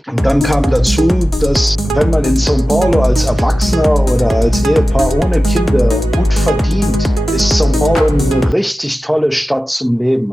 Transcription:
0.18 synth arpeggio sound G#3, ambient pad F#4, kick, closed hi-hat
0.30 detuned saw bass G#1, closed hi-hat
0.41 detuned saw bass G#1, synth arpeggio sound D#4, open hi-hat
0.53 detuned saw bass G#1, ambient pad B4, closed hi-hat
0.64 synth arpeggio sound G#4, kick, closed hi-hat
0.75 detuned saw bass B1, closed hi-hat
0.87 detuned saw bass B1, synth arpeggio sound G#3, open hi-hat
0.98 detuned saw bass B1, synth arpeggio sound G#4, closed hi-hat
1.10 synth arpeggio sound G#3, kick, closed hi-hat
1.21 detuned saw bass D#1, closed hi-hat
1.32 detuned saw bass D#1, synth arpeggio sound D#4, open hi-hat
1.44 detuned saw bass D#1, closed hi-hat
1.52 synth arpeggio sound G#4, ambient pad D#5, kick, closed hi-hat
1.67 detuned saw bass G#1, closed hi-hat
1.78 detuned saw bass G#1, synth arpeggio sound G#3, open hi-hat
1.90 detuned saw bass G#1, synth arpeggio sound G#4, closed hi-hat
2.01 synth arpeggio sound G#3, kick, closed hi-hat
2.13 detuned saw bass A1, closed hi-hat
2.24 detuned saw bass A1, synth arpeggio sound D#4, open hi-hat
2.36 detuned saw bass A1, closed hi-hat
2.47 synth arpeggio sound G#4, kick, closed hi-hat
2.59 detuned saw bass G#1, closed hi-hat
2.70 detuned saw bass G#1, synth arpeggio sound G#3, open hi-hat
2.81 detuned saw bass G#1, synth arpeggio sound G#4, closed hi-hat
2.93 synth arpeggio sound G#3, kick, closed hi-hat
3.04 detuned saw bass G#1, closed hi-hat
3.16 detuned saw bass G#1, synth arpeggio sound D#4, open hi-hat
3.27 detuned saw bass G#1, closed hi-hat
3.38 synth arpeggio sound G#4, kick, closed hi-hat
3.50 detuned saw bass B1, closed hi-hat
3.61 detuned saw bass B1, synth arpeggio sound G#3, open hi-hat
3.73 detuned saw bass B1, synth arpeggio sound G#4, closed hi-hat
3.84 synth arpeggio sound G#3, kick, closed hi-hat
3.96 detuned saw bass G#1, closed hi-hat
4.07 detuned saw bass G#1, synth arpeggio sound D#4, open hi-hat
4.19 detuned saw bass G#1, closed hi-hat
4.30 synth arpeggio sound G#4, kick, closed hi-hat
4.42 detuned saw bass B1, closed hi-hat
4.53 detuned saw bass B1, synth arpeggio sound G#3, open hi-hat
4.65 detuned saw bass B1, synth arpeggio sound G#4, closed hi-hat
4.76 synth arpeggio sound G#3, kick, closed hi-hat
4.88 detuned saw bass D#1, closed hi-hat
4.99 detuned saw bass D#1, synth arpeggio sound D#4, open hi-hat
5.11 detuned saw bass D#1, closed hi-hat
5.22 synth arpeggio sound G#4, kick, closed hi-hat
5.33 detuned saw bass G#1, closed hi-hat
5.45 detuned saw bass G#1, synth arpeggio sound G#3, open hi-hat
5.56 detuned saw bass G#1, synth arpeggio sound G#4, closed hi-hat
5.68 synth arpeggio sound G#3, kick, closed hi-hat
5.79 detuned saw bass A1, closed hi-hat
5.90 detuned saw bass A1, synth arpeggio sound D#4, open hi-hat
6.02 detuned saw bass A1, closed hi-hat
6.13 synth arpeggio sound G#4, kick, closed hi-hat
6.25 detuned saw bass G#1, closed hi-hat
6.36 detuned saw bass G#1, synth arpeggio sound G#3, open hi-hat
6.48 detuned saw bass G#1, synth arpeggio sound G#4, closed hi-hat
6.59 synth arpeggio sound G#3, kick, closed hi-hat
6.71 detuned saw bass G#1, closed hi-hat
6.82 detuned saw bass G#1, synth arpeggio sound G#3, open hi-hat
6.94 detuned saw bass G#1, synth arpeggio sound G#3, closed hi-hat
7.05 synth arpeggio sound G#3, kick, closed hi-hat
7.17 detuned saw bass G#1, synth arpeggio sound G#4, closed hi-hat
7.28 detuned saw bass G#1, synth arpeggio sound E4, open hi-hat
7.39 detuned saw bass G#1, synth arpeggio sound G#3, closed hi-hat
7.51 synth arpeggio sound G#3, kick, closed hi-hat
7.62 detuned saw bass G#1, closed hi-hat
7.74 detuned saw bass G#1, synth arpeggio sound D#4, open hi-hat
7.85 detuned saw bass G#1, closed hi-hat
7.96 synth arpeggio sound G#4, kick, clap, closed hi-hat
8.08 detuned saw bass B1, closed hi-hat
8.19 detuned saw bass B1, synth arpeggio sound F#3, open hi-hat
8.31 detuned saw bass B1, synth arpeggio sound G#4, closed hi-hat
8.42 synth arpeggio sound G#3, kick, closed hi-hat

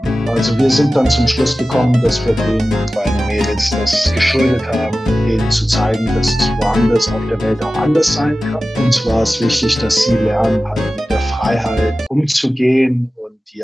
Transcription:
0.03 upright bass A1, steel-string acoustic guitar C#3 E3 A3 C#4 G4
0.26 steel-string acoustic guitar D5
0.36 steel-string acoustic guitar C#3 E3 A3 C#4 G4 E5
0.59 steel-string acoustic guitar F#5
0.71 steel-string acoustic guitar C#3 E3 A3 C#4 G4 G5
0.92 steel-string acoustic guitar F#5
1.04 upright bass D2, steel-string acoustic guitar D3 F3 C4 D4 A4 F5
1.26 steel-string acoustic guitar A4
1.37 steel-string acoustic guitar D3 F3 C4 D4 A4 C5
1.59 steel-string acoustic guitar E5
1.71 steel-string acoustic guitar D3 F3 C4 D4 A4 F5
1.94 steel-string acoustic guitar E5
2.04 upright bass G#1, steel-string acoustic guitar D#3 F#3 C4 D#4 G#4
2.09 steel-string acoustic guitar F#5
2.28 steel-string acoustic guitar A#4
2.37 steel-string acoustic guitar D#3 F#3 C4 D#4 G#4 D#5
2.60 steel-string acoustic guitar F#5
2.71 steel-string acoustic guitar D#3 F#3 C4 D#4 G#4 F5
2.93 steel-string acoustic guitar F#5
3.04 upright bass C#2, steel-string acoustic guitar C#3 G#3 C4 F4 G#4 G#5
3.19 steel-string acoustic guitar G5
3.30 steel-string acoustic guitar G#5
3.38 steel-string acoustic guitar C#3 G#3 C4 F4 G#4 A#5
3.57 steel-string acoustic guitar G5
3.71 steel-string acoustic guitar C#3 G#3 C4 F4 G#4 F5
3.93 steel-string acoustic guitar D#5
4.05 upright bass E2, steel-string acoustic guitar E3 B3 D4 G#4 D5
4.17 steel-string acoustic guitar E5
4.29 steel-string acoustic guitar D5
4.39 steel-string acoustic guitar E3 B3 D4 G#4 C#5
4.59 steel-string acoustic guitar A4
4.72 steel-string acoustic guitar E3 B3 D4 G#4
4.93 steel-string acoustic guitar A4
5.05 upright bass A1, steel-string acoustic guitar C#3 E3 A3 C#4 F#4 B4
5.38 steel-string acoustic guitar C#3 E3 A3 C#4 F#4
5.72 steel-string acoustic guitar C#3 E3 A3 C#4 F#4 E5
5.94 steel-string acoustic guitar F5
6.06 upright bass E1, steel-string acoustic guitar C#3 E3 A3 C#4 F#4 F#5
6.28 steel-string acoustic guitar A5
6.39 steel-string acoustic guitar C#3 E3 A3 C#4 F#4 G#5
6.61 steel-string acoustic guitar B4 B5
6.74 steel-string acoustic guitar C#3 E3 A3 C#4 F#4 A4 A5
6.95 steel-string acoustic guitar G#4
7.06 upright bass A1, steel-string acoustic guitar C#3 E3 A3 C#4 F#4
7.40 steel-string acoustic guitar C#3 E3 A3 C#4 F#4
7.62 steel-string acoustic guitar F#4
7.74 steel-string acoustic guitar C#3 E3 A3 C#4 F#4
7.95 steel-string acoustic guitar A4
8.07 upright bass A1, steel-string acoustic guitar C#3 E3 A3 C#4 G4
8.41 steel-string acoustic guitar C#3 E3 A3 C#4 G4
8.61 steel-string acoustic guitar D5
8.75 steel-string acoustic guitar C#3 E3 A3 C#4 G4 C#5
8.96 steel-string acoustic guitar B4
9.07 upright bass D2, steel-string acoustic guitar D3 F3 C4 D4 A4
9.42 steel-string acoustic guitar D3 F3 C4 D4 A4
9.63 steel-string acoustic guitar A4
9.75 steel-string acoustic guitar D3 F3 C4 D4 A4
9.97 steel-string acoustic guitar C5
10.08 upright bass G#1, steel-string acoustic guitar D#3 F#3 C4 D#4 G#4
10.44 steel-string acoustic guitar D#3 F#3 C4 D#4 G#4
10.76 steel-string acoustic guitar D#3 F#3 C4 D#4 G#4 C#5
10.98 steel-string acoustic guitar D#5
11.10 upright bass C#2, steel-string acoustic guitar C#3 G#3 C4 F4 G#4 G5
11.43 upright bass C#2, steel-string acoustic guitar C#3 G#3 C4 F4 G#4
11.66 steel-string acoustic guitar F5
11.77 upright bass D#2, steel-string acoustic guitar C#3 G#3 C4 F4 G#4
11.99 steel-string acoustic guitar D5

